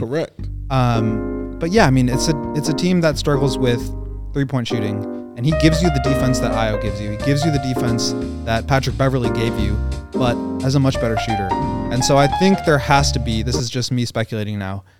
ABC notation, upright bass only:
X:1
M:4/4
L:1/8
Q:"Swing" 1/4=176
K:Cm
V:1 name="Upright bass" clef=bass
z2 G,,,3 z G,,,2- | G,,, z G,,,3 z G,,,2- | G,,, z G,,,3 z G,,,2- | G,,, z6 z |
C,,3 _D,, G,,,4 | B,,,2 =A,,,2 F,,,2 B,,2 | E,,4 B,,,2 B,,,2 | C,,2 =E,,2 F,,4 |
B,,,4 F,,,4 | D,,4 _D,,4 |]